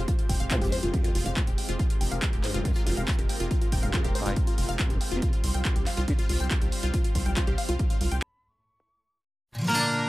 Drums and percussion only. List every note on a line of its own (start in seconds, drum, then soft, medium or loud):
0.08 kick loud
0.08 closed hi-hat medium
0.19 closed hi-hat medium
0.29 kick medium
0.29 open hi-hat loud
0.40 closed hi-hat soft
0.51 kick loud
0.51 clap loud
0.51 closed hi-hat medium
0.62 closed hi-hat medium
0.72 open hi-hat loud
0.83 closed hi-hat medium
0.94 kick loud
0.94 closed hi-hat medium
1.04 closed hi-hat medium
1.15 open hi-hat loud
1.26 closed hi-hat medium
1.36 kick loud
1.36 clap loud
1.36 closed hi-hat medium
1.47 closed hi-hat soft
1.58 open hi-hat medium
1.69 closed hi-hat medium
1.79 kick loud
1.79 closed hi-hat medium
1.90 closed hi-hat medium
2.01 open hi-hat loud
2.12 closed hi-hat soft
2.22 kick loud
2.22 clap loud
2.22 closed hi-hat medium
2.33 closed hi-hat soft
2.44 clap soft
2.44 open hi-hat medium
2.54 closed hi-hat soft
2.65 kick loud
2.65 closed hi-hat medium
2.76 closed hi-hat medium
2.87 open hi-hat loud
2.97 closed hi-hat medium
3.08 kick loud
3.08 clap loud
3.08 closed hi-hat medium
3.19 closed hi-hat medium
3.29 open hi-hat loud
3.40 closed hi-hat medium
3.51 kick loud
3.51 closed hi-hat medium
3.62 closed hi-hat soft
3.72 kick medium
3.72 open hi-hat loud
3.83 closed hi-hat soft
3.94 kick loud
3.94 clap loud
3.94 closed hi-hat medium
4.04 closed hi-hat soft
4.15 open hi-hat loud
4.26 closed hi-hat medium
4.36 kick loud
4.36 closed hi-hat medium
4.47 closed hi-hat medium
4.58 open hi-hat loud
4.69 closed hi-hat soft
4.79 kick loud
4.79 clap loud
4.79 closed hi-hat medium
4.90 closed hi-hat soft
5.01 open hi-hat loud
5.11 closed hi-hat soft
5.22 kick loud
5.22 closed hi-hat medium
5.33 closed hi-hat medium
5.44 open hi-hat loud
5.54 closed hi-hat medium
5.65 kick loud
5.65 clap loud
5.65 closed hi-hat medium
5.76 closed hi-hat soft
5.86 clap soft
5.86 open hi-hat medium
5.97 closed hi-hat medium
6.08 kick loud
6.08 closed hi-hat medium
6.19 closed hi-hat medium
6.29 open hi-hat loud
6.40 closed hi-hat medium
6.51 kick loud
6.51 clap loud
6.51 closed hi-hat medium
6.62 closed hi-hat soft
6.72 open hi-hat medium
6.83 closed hi-hat medium
6.94 kick loud
6.94 closed hi-hat medium
7.04 closed hi-hat medium
7.15 kick medium
7.15 open hi-hat loud
7.26 closed hi-hat medium
7.37 kick loud
7.37 clap loud
7.37 closed hi-hat medium
7.47 closed hi-hat soft
7.58 open hi-hat medium
7.69 closed hi-hat medium
7.79 kick loud
7.79 closed hi-hat medium
7.90 closed hi-hat medium
8.01 open hi-hat loud
8.12 closed hi-hat medium